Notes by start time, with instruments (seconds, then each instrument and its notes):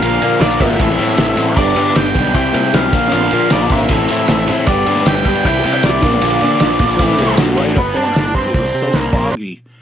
0.02 picked electric bass A#1, clean electric guitar A#2 D3 F3 A#3 D4 A#4, overdriven electric guitar F4, lead electric guitar F5, ride
0.22 clean electric guitar A#2 D3 F3 A#3 D4 A#4, picked electric bass A#2, overdriven electric guitar F4, ride
0.41 picked electric bass A#1, clean electric guitar A#2 D3 F3 A#3 D4 A#4, overdriven electric guitar F4, lead electric guitar D5, snare, ride
0.60 picked electric bass G#1, clean electric guitar A#2 D3 F3 A#3 D4 A#4, overdriven electric guitar F4, lead electric guitar E5, kick, ride
0.79 picked electric bass A1, clean electric guitar A2 E3 C4 E4 A4, overdriven electric guitar A3, kick, ride
0.98 clean electric guitar A2 E3 C4 E4 A4, picked electric bass A2, overdriven electric guitar A3, ride
1.18 picked electric bass A1, clean electric guitar A2 E3 C4 E4 A4, overdriven electric guitar A3, snare, ride
1.37 picked electric bass A1, clean electric guitar A2 E3 C4 E4 A4, overdriven electric guitar A3, ride
1.56 picked electric bass G1, clean electric guitar G2 D3 G3 B3 D4 G4, lead electric guitar D5, kick, crash
1.75 picked electric bass G2, clean electric guitar G2 D3 G3 B3 D4 G4, ride
1.95 picked electric bass G1, clean electric guitar G2 D3 G3 B3 D4 G4, lead electric guitar G5, snare, ride
2.15 picked electric bass B1, clean electric guitar G2 D3 G3 B3 D4 G4, kick, ride
2.34 picked electric bass C2, clean electric guitar C3 G3 C4 E4 G4, lead electric guitar G5, kick, ride
2.54 clean electric guitar C3 G3 C4 E4 G4, picked electric bass C3, ride
2.73 picked electric bass B1, clean electric guitar C3 G3 C4 E4 G4, lead electric guitar F5, snare, ride
2.92 picked electric bass A#1, clean electric guitar A#2 D3 F3 A#3 D4 A#4, overdriven electric guitar F4, kick, ride
3.12 picked electric bass A#1, clean electric guitar A#2 D3 F3 A#3 D4 A#4, overdriven electric guitar F4, lead electric guitar F5, ride
3.31 clean electric guitar A#2 D3 F3 A#3 D4 A#4, picked electric bass A#2, overdriven electric guitar F4, ride
3.50 picked electric bass A#1, clean electric guitar A#2 D3 F3 A#3 D4 A#4, overdriven electric guitar F4, lead electric guitar D5, snare, ride
3.69 picked electric bass G#1, clean electric guitar A#2 D3 F3 A#3 D4 A#4, lead electric guitar E5, kick, ride
3.74 overdriven electric guitar F4
3.89 picked electric bass A1, clean electric guitar A2 E3 C4 E4 A4, overdriven electric guitar A3, kick, ride
4.08 clean electric guitar A2 E3 C4 E4 A4, picked electric bass A2, overdriven electric guitar A3, ride
4.28 picked electric bass A1, clean electric guitar A2 E3 C4 E4 A4, overdriven electric guitar A3, snare, ride
4.48 clean electric guitar A2 E3 C4 E4 A4, picked electric bass A2, overdriven electric guitar A3, ride
4.67 picked electric bass G1, clean electric guitar G2 D3 G3 B3 D4 G4, lead electric guitar D5, kick, ride
4.86 clean electric guitar G2 D3 G3 B3 D4 G4, picked electric bass G2, ride
5.06 picked electric bass G1, clean electric guitar G2 D3 G3 B3 D4 G4, lead electric guitar G5, snare, ride
5.25 clean electric guitar G2 D3 G3 B3 D4 G4, picked electric bass G2, kick, ride
5.45 picked electric bass C2, clean electric guitar C3 E3 G3 C4 E4, lead electric guitar G5, kick, ride
5.64 clean electric guitar C3 E3 G3 C4 E4, picked electric bass C3, ride
5.83 picked electric bass C2, clean electric guitar C3 E3 G3 C4 E4, lead electric guitar D5, snare, ride
6.02 picked electric bass A#1, clean electric guitar A#2 D3 A#3 D4 F4, overdriven electric guitar F3, kick, ride
6.21 picked electric bass A#1, clean electric guitar A#2 D3 A#3 D4 F4, overdriven electric guitar F3, ride
6.41 clean electric guitar A#2 D3 A#3 D4 F4, picked electric bass A#2, overdriven electric guitar F3, ride
6.60 picked electric bass A#1, clean electric guitar A#2 D3 A#3 D4 F4, overdriven electric guitar F3, snare, ride
6.79 picked electric bass A#1, clean electric guitar A#2 D3 A#3 D4 F4, overdriven electric guitar F3, kick, ride
6.99 picked electric bass A1, clean electric guitar A2 E3 A3 C4 E4, kick, ride
7.18 picked electric bass C2, clean electric guitar A2 E3 A3 C4 E4, ride
7.37 picked electric bass B1, clean electric guitar D3 A3 D4 F#4, snare, ride
7.57 picked electric bass A1, clean electric guitar D3 A3 D4 F#4, ride
7.76 picked electric bass G1, lead electric guitar B3, kick, open hi-hat
7.96 picked electric bass G2, lead electric guitar D4
8.16 picked electric bass G1, snare, open hi-hat
8.35 picked electric bass G2, lead electric guitar C4, kick
8.54 picked electric bass C2, kick, open hi-hat
8.74 picked electric bass C3
8.93 picked electric bass C2, lead electric guitar A#3, snare, open hi-hat
9.13 picked electric bass A#1, kick
9.31 lead electric guitar D4